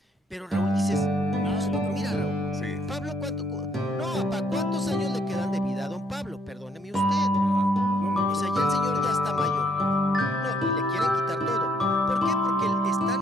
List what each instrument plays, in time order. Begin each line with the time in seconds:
0.51 nylon-string guitar G2
0.92 nylon-string guitar D3
1.33 nylon-string guitar B3
1.73 nylon-string guitar D4
2.13 nylon-string guitar D3
3.74 nylon-string guitar C3
4.14 nylon-string guitar G3
4.52 nylon-string guitar E4
4.91 nylon-string guitar G4
5.32 nylon-string guitar G3
6.94 nylon-string guitar G2, glockenspiel B5
7.34 nylon-string guitar G3
7.76 nylon-string guitar B3
8.16 nylon-string guitar G3, glockenspiel D6
8.56 nylon-string guitar D3, glockenspiel E6
8.97 nylon-string guitar G3
9.38 nylon-string guitar D3, glockenspiel D6
9.80 nylon-string guitar G3
10.15 glockenspiel G6 A6
10.20 nylon-string guitar C3
10.61 nylon-string guitar E4
10.99 nylon-string guitar G4, glockenspiel E6
11.40 nylon-string guitar E4
11.80 nylon-string guitar G3, glockenspiel D6
12.16 glockenspiel D6
12.21 nylon-string guitar E4, glockenspiel C6
12.61 nylon-string guitar G3
13.01 nylon-string guitar E4